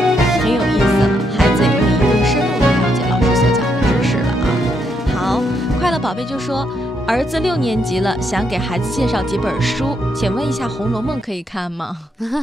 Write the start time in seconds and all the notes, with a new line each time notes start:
Already playing: B2 D#3 G#3 A#3 F#4 A#4 D#5 F#5 G#5
0.00 F#4 G#4 F#5
0.17 B1 B2 D#3 A#3 F4 A#4 D#5 F5 A#5, concert bass drum, snare
0.30 G3
0.36 B1 B2 D#4 A#4 D#5 A#5
0.49 D#4
0.58 B1 B2 D#4 A#4 D#5 G5, snare
0.70 D#4
0.78 B1 B2 D#3 G3 A#3 G4 A#4 D#5 A#5, concert bass drum, snare
0.90 A#5
0.98 B1 B2 A#4 D#5 A#5, snare
1.10 A#4
1.19 D#4, snare
1.29 A#3
1.38 B1 B2 D#3 B3 G#4 B4 D#5 F#5, concert bass drum, snare, crash
1.49 F#3
1.59 B1 B2 B3 C#4 G#4 B4 C#5 D#5 F#5, snare
1.78 B1 B2 D#4 F#4 G#4 B4 D#5, snare
1.90 B4
1.98 B1 B2 D#3 B3 G#4 B4 D#5 F#5 G#5, concert bass drum, snare
2.10 F#5
2.20 B1 B2 G#4 B4 D#5 F#5
2.30 B4
2.40 F#4 F#5
2.51 D#4
2.60 B1 B2 F#3 G#3 C#4 G#4 C#5 F#5, concert bass drum, snare
2.72 F#3
2.81 B1 B2 G#3 F4 G#4 C#5 F5 F#5
2.92 C#4
3.01 B1 B2 F#4 G#4 A#4 C#5 F#5, snare
3.12 G#4
3.20 B1 B2 F#3 G#3 G#4 A#4 C#5 F#5 A#5, concert bass drum, snare
3.33 F#5
3.41 B1 B2 G#4 C#5 F#5, snare
3.52 G#4
3.61 C#4 F#4 C#5, snare
3.72 C#4
3.82 B1 B2 D#3 G#3 B3 A#4 B4 D#5 G#5, concert bass drum, snare
3.92 G#3
4.02 B1 B2 A#3 C#4 A#4 B4 C#5 D#5 G#5, snare
4.22 B1 B2 D#4 G#4 A#4 B4 D#5, snare
4.33 A#4
4.42 B1 B2 F4 A#4 B4 D#5 F5 G#5, concert bass drum, snare
4.46 F5
4.54 G#5
4.64 B1 B2 A#4 B4 D#5 G#5
4.74 D#4 A#4 D#5
4.84 A#3 G#4 A#4
4.96 D#4
5.05 B1 B2 D#3 F#3 B3 B4 D#5 F#5, concert bass drum, snare
5.18 F#3
5.27 B1 B2 B4 D#5 F#5
5.40 D#4
5.48 B1 B2 F#4 B4 D#5
5.60 B4
5.69 B1 B2 B4 D#5 F#5, concert bass drum, snare
5.81 F#5
5.91 B1 B2 C#5 D#5 F#5
6.02 B4
6.12 B2 F#4 D#5
6.20 B3 D#4
6.29 B1 B3 F#4 G#4 C#6
6.33 B2 G#3 F#4 G#4 D#5
6.52 B1 B2 B3 G#4 D#5 B5
6.74 B1 B2 B3 G#4 D#5 A#5
6.93 B1 B2 B3 F4 G#4 D#5 G#5
7.15 B1 B2 B3 D#4 G#4 D#5
7.34 B1 B2 B3 G#4 D#5
7.41 A#3
7.46 F#4
7.50 G#4
7.55 B1 B2 A#3 F#4 G#4 A#4 F#5
7.74 B1 B2 A#3 G#4 F#5
7.94 B1 B2 A#3 G#4 F#5
8.15 B1 B2 A#3 F#4 G#4 F#5 A#5
8.34 B1 B2 A#3 G#4 F#5 G#5
8.55 B1 B2 A#3 G#4 F#5 A#5
8.62 A#3
8.67 D#4
8.71 G#4 D#5
8.75 B1 B2 G#3 A#3 D#4 G#4 B5
8.95 B1 B2 A#3 G#4 A#4 D#5
9.15 B1 B2 A#3 G#4 A#4 D#5
9.36 B1 B2 A#3 G#4 D#5 C#6
9.56 B1 B2 A#3 G#4 D#5 B5
9.77 B1 B2 A#3 G#4 D#5 A#5
9.81 B2
9.86 A#3
9.90 D#4
9.95 G3 G4 D#5 D#6
9.99 B1 B2 A#3 G4 A#4
10.19 B1 B2 A#3 G4 D#5
10.41 B1 B2 A#3 G4 D#5
10.62 B1 B2 A#3 G4 D#5
10.83 B1 B2 A#3 G4 D#5
11.04 B1 B2 A#3 D#4 G4 D#5